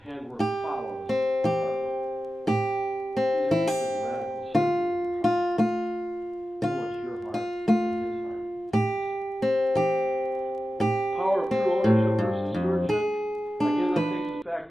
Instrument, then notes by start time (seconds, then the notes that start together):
steel-string acoustic guitar
0.39 A2 G4
1.09 C4
1.44 E3 G4
2.47 A2 G4
3.17 C4
3.51 E3 E4
3.67 G4
4.55 D3 F4
5.24 F4
5.58 A3 F4
6.62 D3 F4
7.34 F4
7.68 A3 F4
8.73 A2 G4
9.42 C4
9.76 E3 G4
10.80 A2 G4
11.51 C4
11.84 A2
12.19 G2
12.54 F2
12.89 E2 G#4
13.60 D4
13.96 E3 B4